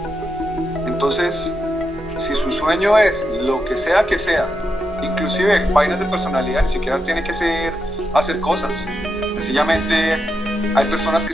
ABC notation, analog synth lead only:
X:1
M:4/4
L:1/16
Q:1/4=85
K:F#mix
V:1 name="Analog synth lead"
f4 e8 e d3 | c4 d4 e8 | f6 z2 g6 z2 | z16 |]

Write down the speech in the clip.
Entonces, si su sueño es lo que sea que sea, inclusive vainas de personalidad, ni siquiera tiene que ser hacer cosas. Sencillamente hay personas que